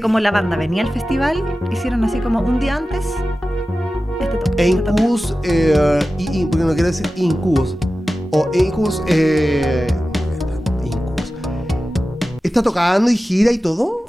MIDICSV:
0, 0, Header, 1, 7, 480
1, 0, Start_track
1, 0, Key_signature, 6, "major"
1, 0, Tempo, 517241
1, 296, Time_signature, 4, 2, 24, 8
1, 11497, End_track
2, 0, Start_track
2, 0, Title_t, "Soft synth lead"
2, 0, Program_c, 0, 80
2, 3900, Note_on_c, 0, 73, 102
2, 4022, Note_on_c, 0, 70, 104
2, 4036, Note_off_c, 0, 73, 0
2, 4380, Note_on_c, 0, 68, 100
2, 4394, Note_off_c, 0, 70, 0
2, 4859, Note_on_c, 0, 66, 90
2, 4873, Note_off_c, 0, 68, 0
2, 5818, Note_off_c, 0, 66, 0
2, 7740, Note_on_c, 0, 73, 101
2, 7857, Note_on_c, 0, 70, 96
2, 7871, Note_off_c, 0, 73, 0
2, 7979, Note_on_c, 0, 66, 97
2, 7993, Note_off_c, 0, 70, 0
2, 8213, Note_off_c, 0, 66, 0
2, 8219, Note_on_c, 0, 66, 94
2, 8696, Note_on_c, 0, 70, 91
2, 8710, Note_off_c, 0, 66, 0
2, 9176, Note_off_c, 0, 70, 0
2, 11497, End_track
3, 0, Start_track
3, 0, Title_t, "Analog polysynth"
3, 0, Program_c, 1, 90
3, 295, Note_on_c, 1, 65, 80
3, 296, Note_on_c, 1, 66, 75
3, 297, Note_on_c, 1, 70, 92
3, 567, Note_off_c, 1, 65, 0
3, 568, Note_off_c, 1, 66, 0
3, 568, Note_off_c, 1, 70, 0
3, 655, Note_on_c, 1, 70, 91
3, 656, Note_on_c, 1, 65, 80
3, 656, Note_on_c, 1, 66, 75
3, 837, Note_off_c, 1, 65, 0
3, 837, Note_off_c, 1, 66, 0
3, 837, Note_off_c, 1, 70, 0
3, 897, Note_on_c, 1, 65, 88
3, 897, Note_on_c, 1, 66, 77
3, 897, Note_on_c, 1, 70, 95
3, 1168, Note_off_c, 1, 65, 0
3, 1168, Note_off_c, 1, 66, 0
3, 1168, Note_off_c, 1, 70, 0
3, 1257, Note_on_c, 1, 65, 82
3, 1258, Note_on_c, 1, 66, 74
3, 1258, Note_on_c, 1, 70, 92
3, 1438, Note_off_c, 1, 65, 0
3, 1438, Note_off_c, 1, 66, 0
3, 1438, Note_off_c, 1, 70, 0
3, 1495, Note_on_c, 1, 65, 84
3, 1495, Note_on_c, 1, 70, 90
3, 1496, Note_on_c, 1, 66, 74
3, 1767, Note_off_c, 1, 65, 0
3, 1767, Note_off_c, 1, 70, 0
3, 1768, Note_off_c, 1, 66, 0
3, 1854, Note_on_c, 1, 65, 84
3, 1855, Note_on_c, 1, 66, 77
3, 1855, Note_on_c, 1, 68, 91
3, 2127, Note_off_c, 1, 65, 0
3, 2127, Note_off_c, 1, 66, 0
3, 2127, Note_off_c, 1, 68, 0
3, 2217, Note_on_c, 1, 65, 82
3, 2217, Note_on_c, 1, 66, 75
3, 2218, Note_on_c, 1, 70, 93
3, 2488, Note_off_c, 1, 65, 0
3, 2488, Note_off_c, 1, 66, 0
3, 2489, Note_off_c, 1, 70, 0
3, 2578, Note_on_c, 1, 65, 81
3, 2578, Note_on_c, 1, 66, 75
3, 2578, Note_on_c, 1, 70, 91
3, 2758, Note_off_c, 1, 65, 0
3, 2758, Note_off_c, 1, 66, 0
3, 2758, Note_off_c, 1, 70, 0
3, 2817, Note_on_c, 1, 65, 87
3, 2818, Note_on_c, 1, 66, 79
3, 2818, Note_on_c, 1, 70, 96
3, 3088, Note_off_c, 1, 65, 0
3, 3089, Note_off_c, 1, 66, 0
3, 3089, Note_off_c, 1, 70, 0
3, 3177, Note_on_c, 1, 65, 81
3, 3178, Note_on_c, 1, 66, 78
3, 3179, Note_on_c, 1, 70, 92
3, 3358, Note_off_c, 1, 65, 0
3, 3358, Note_off_c, 1, 66, 0
3, 3359, Note_off_c, 1, 70, 0
3, 3418, Note_on_c, 1, 65, 85
3, 3418, Note_on_c, 1, 66, 76
3, 3418, Note_on_c, 1, 70, 90
3, 3689, Note_off_c, 1, 65, 0
3, 3689, Note_off_c, 1, 66, 0
3, 3689, Note_off_c, 1, 70, 0
3, 3776, Note_on_c, 1, 66, 77
3, 3777, Note_on_c, 1, 65, 84
3, 3778, Note_on_c, 1, 70, 94
3, 4048, Note_off_c, 1, 65, 0
3, 4048, Note_off_c, 1, 66, 0
3, 4049, Note_off_c, 1, 70, 0
3, 11497, End_track
4, 0, Start_track
4, 0, Title_t, "Synth arpeggio sound"
4, 0, Program_c, 2, 84
4, 294, Note_on_c, 2, 54, 90
4, 498, Note_off_c, 2, 54, 0
4, 533, Note_on_c, 2, 58, 74
4, 738, Note_off_c, 2, 58, 0
4, 774, Note_on_c, 2, 61, 83
4, 978, Note_off_c, 2, 61, 0
4, 1016, Note_on_c, 2, 65, 79
4, 1219, Note_off_c, 2, 65, 0
4, 1255, Note_on_c, 2, 66, 96
4, 1458, Note_off_c, 2, 66, 0
4, 1494, Note_on_c, 2, 54, 74
4, 1698, Note_off_c, 2, 54, 0
4, 1976, Note_on_c, 2, 61, 83
4, 2179, Note_off_c, 2, 61, 0
4, 2216, Note_on_c, 2, 54, 89
4, 2419, Note_off_c, 2, 54, 0
4, 2458, Note_on_c, 2, 58, 78
4, 2660, Note_off_c, 2, 58, 0
4, 2697, Note_on_c, 2, 61, 82
4, 2900, Note_off_c, 2, 61, 0
4, 2937, Note_on_c, 2, 65, 81
4, 3140, Note_off_c, 2, 65, 0
4, 3178, Note_on_c, 2, 66, 93
4, 3380, Note_off_c, 2, 66, 0
4, 3417, Note_on_c, 2, 54, 76
4, 3620, Note_off_c, 2, 54, 0
4, 3898, Note_on_c, 2, 61, 79
4, 4100, Note_off_c, 2, 61, 0
4, 4138, Note_on_c, 2, 54, 89
4, 4340, Note_off_c, 2, 54, 0
4, 4379, Note_on_c, 2, 58, 77
4, 4581, Note_off_c, 2, 58, 0
4, 4618, Note_on_c, 2, 61, 82
4, 4820, Note_off_c, 2, 61, 0
4, 4856, Note_on_c, 2, 65, 79
4, 5059, Note_off_c, 2, 65, 0
4, 5096, Note_on_c, 2, 66, 96
4, 5299, Note_off_c, 2, 66, 0
4, 5338, Note_on_c, 2, 54, 76
4, 5540, Note_off_c, 2, 54, 0
4, 5817, Note_on_c, 2, 61, 80
4, 6020, Note_off_c, 2, 61, 0
4, 6056, Note_on_c, 2, 54, 91
4, 6259, Note_off_c, 2, 54, 0
4, 6297, Note_on_c, 2, 58, 78
4, 6500, Note_off_c, 2, 58, 0
4, 6537, Note_on_c, 2, 61, 85
4, 6740, Note_off_c, 2, 61, 0
4, 6776, Note_on_c, 2, 65, 80
4, 6979, Note_off_c, 2, 65, 0
4, 7017, Note_on_c, 2, 66, 97
4, 7220, Note_off_c, 2, 66, 0
4, 7256, Note_on_c, 2, 54, 78
4, 7459, Note_off_c, 2, 54, 0
4, 7738, Note_on_c, 2, 61, 79
4, 7940, Note_off_c, 2, 61, 0
4, 7977, Note_on_c, 2, 54, 91
4, 8179, Note_off_c, 2, 54, 0
4, 8218, Note_on_c, 2, 58, 75
4, 8420, Note_off_c, 2, 58, 0
4, 8455, Note_on_c, 2, 63, 85
4, 8659, Note_off_c, 2, 63, 0
4, 8696, Note_on_c, 2, 66, 79
4, 8899, Note_off_c, 2, 66, 0
4, 8935, Note_on_c, 2, 78, 97
4, 9139, Note_off_c, 2, 78, 0
4, 9174, Note_on_c, 2, 54, 75
4, 9378, Note_off_c, 2, 54, 0
4, 9654, Note_on_c, 2, 63, 80
4, 9858, Note_off_c, 2, 63, 0
4, 9895, Note_on_c, 2, 54, 89
4, 10099, Note_off_c, 2, 54, 0
4, 10135, Note_on_c, 2, 58, 79
4, 10339, Note_off_c, 2, 58, 0
4, 10374, Note_on_c, 2, 59, 81
4, 10578, Note_off_c, 2, 59, 0
4, 10613, Note_on_c, 2, 63, 81
4, 10817, Note_off_c, 2, 63, 0
4, 10853, Note_on_c, 2, 66, 99
4, 11057, Note_off_c, 2, 66, 0
4, 11093, Note_on_c, 2, 54, 74
4, 11297, Note_off_c, 2, 54, 0
4, 11497, End_track
5, 0, Start_track
5, 0, Title_t, "Analog synth pad"
5, 0, Program_c, 3, 89
5, 4136, Note_on_c, 3, 54, 80
5, 4136, Note_on_c, 3, 58, 75
5, 4136, Note_on_c, 3, 66, 91
5, 7939, Note_off_c, 3, 54, 0
5, 7939, Note_off_c, 3, 58, 0
5, 7939, Note_off_c, 3, 66, 0
5, 7977, Note_on_c, 3, 51, 81
5, 7977, Note_on_c, 3, 66, 86
5, 7979, Note_on_c, 3, 58, 76
5, 9878, Note_off_c, 3, 58, 0
5, 9878, Note_off_c, 3, 66, 0
5, 9897, Note_on_c, 3, 59, 73
5, 9897, Note_on_c, 3, 70, 86
5, 11497, Note_off_c, 3, 51, 0
5, 11497, Note_off_c, 3, 59, 0
5, 11497, Note_off_c, 3, 70, 0
5, 11497, End_track
6, 0, Start_track
6, 0, Title_t, "Analog synth bass"
6, 0, Program_c, 4, 38
6, 296, Note_on_c, 4, 30, 100
6, 632, Note_off_c, 4, 30, 0
6, 775, Note_on_c, 4, 30, 110
6, 944, Note_off_c, 4, 30, 0
6, 1016, Note_on_c, 4, 30, 97
6, 1184, Note_off_c, 4, 30, 0
6, 1256, Note_on_c, 4, 30, 97
6, 1424, Note_off_c, 4, 30, 0
6, 1496, Note_on_c, 4, 42, 96
6, 1664, Note_off_c, 4, 42, 0
6, 1736, Note_on_c, 4, 32, 89
6, 1904, Note_off_c, 4, 32, 0
6, 1977, Note_on_c, 4, 29, 89
6, 2144, Note_off_c, 4, 29, 0
6, 2217, Note_on_c, 4, 30, 104
6, 2552, Note_off_c, 4, 30, 0
6, 2697, Note_on_c, 4, 30, 100
6, 2865, Note_off_c, 4, 30, 0
6, 2937, Note_on_c, 4, 30, 107
6, 3105, Note_off_c, 4, 30, 0
6, 3175, Note_on_c, 4, 30, 99
6, 3343, Note_off_c, 4, 30, 0
6, 3417, Note_on_c, 4, 42, 88
6, 3585, Note_off_c, 4, 42, 0
6, 3657, Note_on_c, 4, 32, 94
6, 3825, Note_off_c, 4, 32, 0
6, 3898, Note_on_c, 4, 29, 92
6, 4065, Note_off_c, 4, 29, 0
6, 4136, Note_on_c, 4, 30, 102
6, 4304, Note_off_c, 4, 30, 0
6, 4376, Note_on_c, 4, 30, 89
6, 4628, Note_off_c, 4, 30, 0
6, 4856, Note_on_c, 4, 30, 107
6, 5024, Note_off_c, 4, 30, 0
6, 5096, Note_on_c, 4, 30, 106
6, 5264, Note_off_c, 4, 30, 0
6, 5336, Note_on_c, 4, 30, 99
6, 5504, Note_off_c, 4, 30, 0
6, 5575, Note_on_c, 4, 30, 96
6, 5743, Note_off_c, 4, 30, 0
6, 5816, Note_on_c, 4, 29, 89
6, 5984, Note_off_c, 4, 29, 0
6, 6057, Note_on_c, 4, 30, 104
6, 6225, Note_off_c, 4, 30, 0
6, 6296, Note_on_c, 4, 30, 83
6, 6548, Note_off_c, 4, 30, 0
6, 6775, Note_on_c, 4, 30, 110
6, 6943, Note_off_c, 4, 30, 0
6, 7014, Note_on_c, 4, 30, 102
6, 7183, Note_off_c, 4, 30, 0
6, 7255, Note_on_c, 4, 30, 93
6, 7423, Note_off_c, 4, 30, 0
6, 7496, Note_on_c, 4, 30, 103
6, 7664, Note_off_c, 4, 30, 0
6, 7736, Note_on_c, 4, 37, 86
6, 7904, Note_off_c, 4, 37, 0
6, 7975, Note_on_c, 4, 39, 101
6, 8143, Note_off_c, 4, 39, 0
6, 8217, Note_on_c, 4, 39, 96
6, 8469, Note_off_c, 4, 39, 0
6, 8697, Note_on_c, 4, 39, 99
6, 8865, Note_off_c, 4, 39, 0
6, 8937, Note_on_c, 4, 39, 99
6, 9105, Note_off_c, 4, 39, 0
6, 9175, Note_on_c, 4, 39, 102
6, 9343, Note_off_c, 4, 39, 0
6, 9415, Note_on_c, 4, 39, 105
6, 9583, Note_off_c, 4, 39, 0
6, 9655, Note_on_c, 4, 34, 85
6, 9823, Note_off_c, 4, 34, 0
6, 9895, Note_on_c, 4, 35, 98
6, 10063, Note_off_c, 4, 35, 0
6, 10135, Note_on_c, 4, 35, 87
6, 10387, Note_off_c, 4, 35, 0
6, 10614, Note_on_c, 4, 35, 100
6, 10783, Note_off_c, 4, 35, 0
6, 10853, Note_on_c, 4, 35, 98
6, 11022, Note_off_c, 4, 35, 0
6, 11094, Note_on_c, 4, 35, 97
6, 11263, Note_off_c, 4, 35, 0
6, 11335, Note_on_c, 4, 35, 99
6, 11497, Note_off_c, 4, 35, 0
6, 11497, End_track
7, 0, Start_track
7, 0, Title_t, "Drums"
7, 4136, Note_on_c, 9, 36, 102
7, 4136, Note_on_c, 9, 42, 75
7, 4229, Note_off_c, 9, 36, 0
7, 4229, Note_off_c, 9, 42, 0
7, 4377, Note_on_c, 9, 42, 69
7, 4470, Note_off_c, 9, 42, 0
7, 4617, Note_on_c, 9, 38, 106
7, 4617, Note_on_c, 9, 42, 62
7, 4709, Note_off_c, 9, 38, 0
7, 4710, Note_off_c, 9, 42, 0
7, 4859, Note_on_c, 9, 42, 67
7, 4951, Note_off_c, 9, 42, 0
7, 5100, Note_on_c, 9, 42, 68
7, 5193, Note_off_c, 9, 42, 0
7, 5336, Note_on_c, 9, 36, 94
7, 5339, Note_on_c, 9, 42, 74
7, 5429, Note_off_c, 9, 36, 0
7, 5432, Note_off_c, 9, 42, 0
7, 5577, Note_on_c, 9, 38, 108
7, 5577, Note_on_c, 9, 42, 64
7, 5670, Note_off_c, 9, 38, 0
7, 5670, Note_off_c, 9, 42, 0
7, 5818, Note_on_c, 9, 42, 64
7, 5911, Note_off_c, 9, 42, 0
7, 6056, Note_on_c, 9, 36, 106
7, 6058, Note_on_c, 9, 42, 76
7, 6149, Note_off_c, 9, 36, 0
7, 6151, Note_off_c, 9, 42, 0
7, 6297, Note_on_c, 9, 36, 89
7, 6298, Note_on_c, 9, 42, 70
7, 6390, Note_off_c, 9, 36, 0
7, 6390, Note_off_c, 9, 42, 0
7, 6536, Note_on_c, 9, 38, 111
7, 6537, Note_on_c, 9, 42, 61
7, 6629, Note_off_c, 9, 38, 0
7, 6629, Note_off_c, 9, 42, 0
7, 6778, Note_on_c, 9, 42, 66
7, 6870, Note_off_c, 9, 42, 0
7, 7014, Note_on_c, 9, 36, 83
7, 7019, Note_on_c, 9, 42, 69
7, 7107, Note_off_c, 9, 36, 0
7, 7112, Note_off_c, 9, 42, 0
7, 7255, Note_on_c, 9, 36, 93
7, 7257, Note_on_c, 9, 42, 73
7, 7348, Note_off_c, 9, 36, 0
7, 7350, Note_off_c, 9, 42, 0
7, 7496, Note_on_c, 9, 38, 113
7, 7496, Note_on_c, 9, 42, 64
7, 7589, Note_off_c, 9, 38, 0
7, 7589, Note_off_c, 9, 42, 0
7, 7737, Note_on_c, 9, 42, 65
7, 7830, Note_off_c, 9, 42, 0
7, 7976, Note_on_c, 9, 36, 105
7, 7976, Note_on_c, 9, 42, 77
7, 8069, Note_off_c, 9, 36, 0
7, 8069, Note_off_c, 9, 42, 0
7, 8217, Note_on_c, 9, 42, 70
7, 8310, Note_off_c, 9, 42, 0
7, 8456, Note_on_c, 9, 38, 109
7, 8456, Note_on_c, 9, 42, 63
7, 8549, Note_off_c, 9, 38, 0
7, 8549, Note_off_c, 9, 42, 0
7, 8698, Note_on_c, 9, 42, 68
7, 8790, Note_off_c, 9, 42, 0
7, 8938, Note_on_c, 9, 42, 71
7, 9031, Note_off_c, 9, 42, 0
7, 9175, Note_on_c, 9, 36, 91
7, 9177, Note_on_c, 9, 42, 76
7, 9267, Note_off_c, 9, 36, 0
7, 9270, Note_off_c, 9, 42, 0
7, 9415, Note_on_c, 9, 38, 113
7, 9415, Note_on_c, 9, 42, 64
7, 9508, Note_off_c, 9, 38, 0
7, 9508, Note_off_c, 9, 42, 0
7, 9656, Note_on_c, 9, 42, 64
7, 9749, Note_off_c, 9, 42, 0
7, 9895, Note_on_c, 9, 36, 100
7, 9895, Note_on_c, 9, 42, 74
7, 9987, Note_off_c, 9, 36, 0
7, 9988, Note_off_c, 9, 42, 0
7, 10134, Note_on_c, 9, 42, 71
7, 10227, Note_off_c, 9, 42, 0
7, 10374, Note_on_c, 9, 38, 106
7, 10375, Note_on_c, 9, 42, 64
7, 10467, Note_off_c, 9, 38, 0
7, 10468, Note_off_c, 9, 42, 0
7, 10615, Note_on_c, 9, 42, 69
7, 10708, Note_off_c, 9, 42, 0
7, 10853, Note_on_c, 9, 36, 86
7, 10857, Note_on_c, 9, 42, 69
7, 10946, Note_off_c, 9, 36, 0
7, 10950, Note_off_c, 9, 42, 0
7, 11094, Note_on_c, 9, 36, 92
7, 11097, Note_on_c, 9, 42, 75
7, 11187, Note_off_c, 9, 36, 0
7, 11190, Note_off_c, 9, 42, 0
7, 11335, Note_on_c, 9, 38, 110
7, 11335, Note_on_c, 9, 42, 64
7, 11428, Note_off_c, 9, 38, 0
7, 11428, Note_off_c, 9, 42, 0
7, 11497, End_track
0, 0, End_of_file